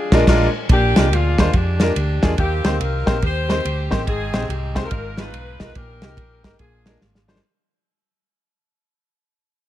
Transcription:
Already playing: D4 F4 G#4
0.12 A#1 G#3 A#3 D4 F4 A#4, kick, snare, crash
0.27 A#1 G#3 A#3 D4 F4 A#4, kick, snare, crash
0.69 A#1 A#2 D4 G4, kick, ride bell
0.96 C2 G#3 A#3 D4 F4 A#4, snare, ride bell
1.11 D2 G#3 D4 F4, ride bell
1.38 D#2 G#3 A#3 D4 F4 C5, kick, snare, ride bell
1.53 F2 D4 G4, kick, ride bell
1.80 G#3 A#3 D4 F4 A#4, snare, ride bell
1.96 D2, ride bell
2.22 G#3 A#3 D4 F4 G#4, kick, snare, ride bell
2.38 D#2 D#3 A#3 C4 G4, kick, ride bell
2.64 D2 A#3 C4 D#4 G4 C5, snare, ride bell
2.80 C2 G4 A#4, ride bell
3.06 A#1 A#3 C4 D#4 G4 C5, kick, snare, ride bell
3.22 D#2 G4 C5, kick, ride bell
3.48 A#3 C4 D#4 G4 C5, snare, ride bell
3.65 D2, ride bell
3.90 A1 A#3 C4 D#4 G4 C5, kick, snare, ride bell
4.07 G#1 G#2 C4 D#4 G#4, kick, ride bell
4.33 A#1 G#3 C4 D#4 G4 C5, snare, ride bell
4.49 C2 G4, ride bell
4.75 G#3 C4 D#4 G4 G#4 C5, kick, snare, ride bell
4.84 D#4 F4 A#4
4.91 G#1 G#2, kick, ride bell
5.17 G#3 B3 D#4 F4 B4, snare, ride bell
5.34 B1, ride bell
5.60 B1 G#3 B3 D#4 F4 A#4, kick, snare, ride bell
5.75 A#1 A#2 D#4 G4 A#4, kick, ride bell
6.01 C2 A#3 D#4 G4, snare, ride bell
6.17 A#1, kick, ride bell
6.43 G#1 A#3 D#4 A#4, kick, snare, ride bell
6.59 A#1 A#2 D4 F4 G#4, kick, ride bell
6.86 G#3 A#3 D4 F4 A#4, snare, ride bell
7.01 G#1, snare
7.15 snare
7.28 G#3 A#3 D4 F4 C5, snare
7.36 snare

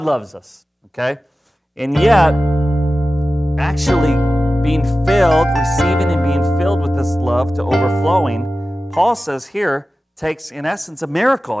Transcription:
1.95 D2 D3 D4 A4 C5 F5
3.87 A#1 A#2 C#4 A#4 C5 F5
5.08 F5
5.31 G5
5.56 A5
5.78 F2 D4 A4 C5 F5
7.71 G2 D4 G4 A#4 F5
8.93 A5 C6
9.17 A#5 D6
9.40 G5 A#5

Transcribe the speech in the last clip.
loves us, okay? And yet, actually being filled, receiving and being filled with this love to overflowing, Paul says here, takes, in essence, a miracle